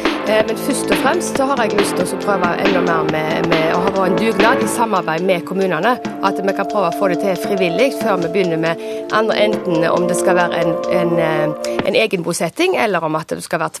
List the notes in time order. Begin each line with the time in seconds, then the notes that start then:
Already playing: A1 A3 E4 A4 C5
0.05 snare, closed hi-hat
0.27 open hi-hat
0.40 kick
0.48 closed hi-hat
0.71 open hi-hat
0.84 open hi-hat
0.92 snare, closed hi-hat
1.05 low bongo
1.14 open hi-hat
1.27 closed hi-hat
1.35 F1 F3, kick, closed hi-hat
1.57 open hi-hat, low bongo
1.61 G4
1.67 C4, closed hi-hat
1.78 snare, closed hi-hat
2.00 kick, open hi-hat
2.22 closed hi-hat
2.44 kick, open hi-hat, low bongo
2.65 snare, closed hi-hat
2.87 open hi-hat
3.09 A1 A3, kick, closed hi-hat
3.31 open hi-hat, low bongo
3.44 E4, kick, closed hi-hat
3.52 snare, closed hi-hat
3.74 C#5, open hi-hat
3.87 kick, closed hi-hat
3.96 closed hi-hat
4.18 kick, open hi-hat
4.32 open hi-hat
4.40 snare, closed hi-hat
4.53 low bongo
4.61 open hi-hat, low bongo
4.75 closed hi-hat
4.82 D4
4.96 closed hi-hat
5.18 F5, closed hi-hat
5.29 E5
5.61 closed hi-hat
5.83 closed hi-hat
6.05 closed hi-hat, low bongo
6.27 closed hi-hat
6.49 closed hi-hat
6.70 closed hi-hat
6.92 closed hi-hat
7.14 closed hi-hat
7.36 closed hi-hat
7.44 low bongo
7.57 closed hi-hat
7.79 closed hi-hat
8.01 closed hi-hat, low bongo
8.22 closed hi-hat
8.31 A#3
8.44 closed hi-hat
8.51 F4
8.66 closed hi-hat
9.08 C5, closed hi-hat
9.32 closed hi-hat
9.53 closed hi-hat, low bongo
9.60 D5
9.75 closed hi-hat
9.97 closed hi-hat
10.19 closed hi-hat
10.40 closed hi-hat
10.62 closed hi-hat
10.84 closed hi-hat
11.79 D1 D4, kick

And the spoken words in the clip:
Eh, men først og fremst så har jeg lyst til å prøve enda mer med, med å ha en dugnad i samarbeid med kommunene. At vi kan prøve å få det til frivillig før vi begynner med andre, enten om det skal være en, en, en egen bosetting, eller om at det skal være